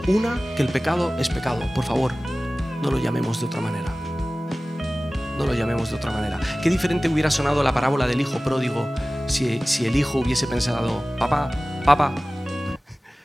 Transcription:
0.02 fingered electric bass E2, steel-string acoustic guitar E3 G#3 B3 E4 G#4, pedal steel guitar B4, kick, crash
0.34 fingered electric bass E2, steel-string acoustic guitar B3 E4 G#4, pedal steel guitar D#5, kick, open hi-hat
0.67 steel-string acoustic guitar G#3 B3 E4 G#4, snare, open hi-hat
0.96 steel-string acoustic guitar E4 G#4, pedal steel guitar E5, open hi-hat
1.02 steel-string acoustic guitar B3
1.29 fingered electric bass B1, steel-string acoustic guitar E3 G#3 B3 E4 G#4, pedal steel guitar F#5, kick, open hi-hat
1.48 snare
1.61 fingered electric bass B1, pedal steel guitar G#5, kick, open hi-hat
1.94 steel-string acoustic guitar G#3 B3 E4 G#4, snare, open hi-hat
2.25 steel-string acoustic guitar E4 G#4, pedal steel guitar C#5, open hi-hat
2.30 steel-string acoustic guitar B3
2.59 steel-string acoustic guitar E3 G#3 B3 E4 G#4, fingered electric bass E3, kick, open hi-hat
2.76 pedal steel guitar B4
2.90 fingered electric bass E3, steel-string acoustic guitar E4 G#4, pedal steel guitar B4, kick, open hi-hat
2.94 steel-string acoustic guitar B3
3.22 steel-string acoustic guitar G#3 B3 E4, snare, open hi-hat
3.26 steel-string acoustic guitar G#4
3.53 steel-string acoustic guitar B3 E4 G#4, pedal steel guitar B4, open hi-hat
3.84 fingered electric bass E2, steel-string acoustic guitar E3 G#3 B3 E4 G#4, kick, open hi-hat
4.04 snare
4.19 fingered electric bass E3, kick, open hi-hat
4.48 steel-string acoustic guitar G#3 B3 E4 G#4, snare, open hi-hat
4.80 fingered electric bass D#2, pedal steel guitar D#5
4.84 open hi-hat
5.12 fingered electric bass C#2, steel-string acoustic guitar C#3 G#3, pedal steel guitar C#5, kick, open hi-hat
5.16 steel-string acoustic guitar C#4 E4 G#4
5.44 fingered electric bass C#2, steel-string acoustic guitar E4 G#4, pedal steel guitar E5, kick, open hi-hat
5.48 steel-string acoustic guitar C#4
5.78 steel-string acoustic guitar G#3 C#4 E4 G#4, snare, open hi-hat
5.92 pedal steel guitar D#5
6.07 steel-string acoustic guitar G#4, pedal steel guitar F#5, open hi-hat
6.11 steel-string acoustic guitar C#4 E4
6.39 fingered electric bass G#1, steel-string acoustic guitar C#3 G#3 C#4 E4 G#4, pedal steel guitar E5, kick, open hi-hat
6.58 snare
6.71 fingered electric bass G#1, pedal steel guitar F#5, kick, open hi-hat
7.05 steel-string acoustic guitar G#3 C#4 E4 G#4, snare, open hi-hat
7.34 steel-string acoustic guitar G#4, pedal steel guitar C#5, open hi-hat
7.39 steel-string acoustic guitar C#4 E4
7.54 snare
7.68 fingered electric bass C#3, steel-string acoustic guitar C#3 G#3 C#4, pedal steel guitar B4, kick, open hi-hat
7.72 steel-string acoustic guitar E4 G#4
8.00 fingered electric bass C#3, steel-string acoustic guitar E4 G#4, pedal steel guitar C#5, kick, open hi-hat
8.04 steel-string acoustic guitar C#4
8.31 steel-string acoustic guitar G#3 C#4 E4, pedal steel guitar E5, snare, open hi-hat
8.36 steel-string acoustic guitar G#4
8.64 steel-string acoustic guitar E4 G#4, pedal steel guitar E5, open hi-hat
8.68 steel-string acoustic guitar C#4
8.96 fingered electric bass C#2, steel-string acoustic guitar C#3 G#3 C#4 E4 G#4, kick, open hi-hat
9.29 fingered electric bass C#3, kick, open hi-hat
9.60 steel-string acoustic guitar G#3 C#4 E4 G#4, snare, open hi-hat
9.88 pedal steel guitar C#5
9.93 fingered electric bass C#2, steel-string acoustic guitar E4 G#4, kick, open hi-hat
9.97 steel-string acoustic guitar C#4
10.22 fingered electric bass B1, steel-string acoustic guitar B2 D#3 F#3, pedal steel guitar B4, kick, open hi-hat
10.26 steel-string acoustic guitar B3 D#4 B4
10.55 fingered electric bass B1, steel-string acoustic guitar B3 D#4 B4, pedal steel guitar D#5, kick, open hi-hat
10.59 steel-string acoustic guitar F#3
10.88 steel-string acoustic guitar F#3 B3 D#4, snare, open hi-hat
10.93 steel-string acoustic guitar B4
11.18 steel-string acoustic guitar B4, pedal steel guitar E5, open hi-hat
11.23 steel-string acoustic guitar F#3 B3
11.50 fingered electric bass F#2, steel-string acoustic guitar B2 D#3, pedal steel guitar F#5, kick, open hi-hat
11.54 steel-string acoustic guitar F#3 B3 D#4 B4
11.82 fingered electric bass F#2, pedal steel guitar G#5, kick, open hi-hat
12.17 steel-string acoustic guitar F#3 B3 D#4, snare, open hi-hat
12.21 steel-string acoustic guitar B4
12.34 pedal steel guitar F#5
12.46 steel-string acoustic guitar B4, pedal steel guitar C#5, open hi-hat
12.51 steel-string acoustic guitar F#3 B3 D#4

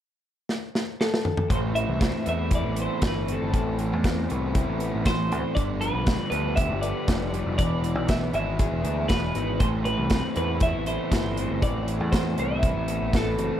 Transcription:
0.49 snare
0.75 snare
1.01 clean electric guitar A4, snare
1.14 snare
1.25 mid tom
1.37 mid tom
1.50 picked electric bass A1, overdriven electric guitar A2, distorted electric guitar A2 E3 A3 C4 E4, clean electric guitar C5, kick, closed hi-hat
1.73 overdriven electric guitar E3, clean electric guitar E5, closed hi-hat
1.89 picked electric bass C2
1.99 overdriven electric guitar C4, kick, snare, closed hi-hat
2.25 picked electric bass E2, distorted electric guitar A2 E3 A3 E4, overdriven electric guitar B3, clean electric guitar E5, closed hi-hat
2.51 overdriven electric guitar E4, kick, closed hi-hat
2.55 clean electric guitar D5
2.65 picked electric bass A1
2.76 overdriven electric guitar B3, closed hi-hat
2.82 clean electric guitar C5
3.02 picked electric bass G1, distorted electric guitar A2 E3 A3 E4, overdriven electric guitar E3, kick, snare, closed hi-hat
3.07 clean electric guitar B4
3.28 overdriven electric guitar C4, closed hi-hat
3.33 clean electric guitar A4
3.42 picked electric bass G1
3.52 picked electric bass A1, overdriven electric guitar A2, distorted electric guitar A2 E3 A3 E4, kick, closed hi-hat
3.78 overdriven electric guitar E3, closed hi-hat
3.93 picked electric bass E2
4.03 overdriven electric guitar C4, kick, snare, closed hi-hat
4.29 picked electric bass C2, distorted electric guitar A2 E3 A3 E4, overdriven electric guitar B3, closed hi-hat
4.54 overdriven electric guitar E4, kick, closed hi-hat
4.68 picked electric bass A1
4.80 overdriven electric guitar B3, closed hi-hat
4.94 picked electric bass A1
5.05 distorted electric guitar A2 E3 A3 E4, overdriven electric guitar E3, clean electric guitar C5, kick, snare, closed hi-hat
5.31 picked electric bass D2, overdriven electric guitar C4, closed hi-hat
5.55 picked electric bass G1, distorted electric guitar G2 D3 G3 B3 D4, overdriven electric guitar G2, clean electric guitar D5, kick, closed hi-hat
5.81 overdriven electric guitar F3, clean electric guitar B4, closed hi-hat
5.94 picked electric bass B1
6.07 overdriven electric guitar G3, kick, snare, closed hi-hat
6.30 picked electric bass D2, distorted electric guitar G2 D3 G3 B3 D4, overdriven electric guitar B3, clean electric guitar B4, closed hi-hat
6.56 overdriven electric guitar G4, clean electric guitar E5, kick, closed hi-hat
6.69 picked electric bass G1
6.81 overdriven electric guitar B3, clean electric guitar D5, closed hi-hat
7.07 picked electric bass F1, distorted electric guitar G2 D3 G3 B3 D4, overdriven electric guitar F3, kick, snare, closed hi-hat
7.32 overdriven electric guitar G3, closed hi-hat
7.45 picked electric bass F1
7.57 picked electric bass E1, overdriven electric guitar E2, distorted electric guitar E3 G#3 B3 E4, clean electric guitar D5, kick, closed hi-hat
7.84 overdriven electric guitar E3, closed hi-hat
7.95 picked electric bass B1
8.08 overdriven electric guitar B3, clean electric guitar E5, kick, snare, closed hi-hat
8.32 picked electric bass G#1, distorted electric guitar E3 G#3 B3 E4, overdriven electric guitar E4, clean electric guitar E5, closed hi-hat
8.59 overdriven electric guitar G#4, kick, closed hi-hat
8.72 picked electric bass E1
8.84 picked electric bass D2, overdriven electric guitar E4, closed hi-hat
9.08 picked electric bass E1, distorted electric guitar E3 G#3 B3 E4, overdriven electric guitar E3, clean electric guitar B4, kick, snare, closed hi-hat
9.35 picked electric bass G#1, overdriven electric guitar B3, closed hi-hat
9.58 picked electric bass A1, distorted electric guitar A2 E3 A3 C4 E4, overdriven electric guitar A2, clean electric guitar C5, kick, closed hi-hat
9.85 overdriven electric guitar E3, clean electric guitar B4, closed hi-hat
9.98 picked electric bass C2
10.10 overdriven electric guitar C4, kick, snare, closed hi-hat
10.35 picked electric bass E2, distorted electric guitar A2 E3 A3 E4, overdriven electric guitar B3, clean electric guitar B4, closed hi-hat
10.60 overdriven electric guitar E4, clean electric guitar E5, kick, closed hi-hat
10.74 picked electric bass A1
10.86 overdriven electric guitar B3, clean electric guitar C5, closed hi-hat
11.11 picked electric bass G1, distorted electric guitar A2 E3 A3 E4, overdriven electric guitar E3, kick, snare, closed hi-hat
11.36 overdriven electric guitar C4, closed hi-hat
11.50 picked electric bass G1
11.61 picked electric bass A1, overdriven electric guitar A2, distorted electric guitar A2 E3 A3 E4, clean electric guitar D5, kick, closed hi-hat
11.86 overdriven electric guitar E3, closed hi-hat
12.01 picked electric bass E2
12.11 overdriven electric guitar C4, clean electric guitar C5, kick, snare, closed hi-hat
12.36 picked electric bass C2, distorted electric guitar A2 E3 A3 E4, overdriven electric guitar B3, clean electric guitar E5, closed hi-hat
12.61 overdriven electric guitar E4, kick, closed hi-hat
12.76 picked electric bass A1
12.88 overdriven electric guitar B3, closed hi-hat
13.02 picked electric bass A1
13.13 distorted electric guitar A2 E3 A3 E4, overdriven electric guitar E3, clean electric guitar A4, kick, snare, closed hi-hat
13.38 picked electric bass F#1, overdriven electric guitar C4, closed hi-hat

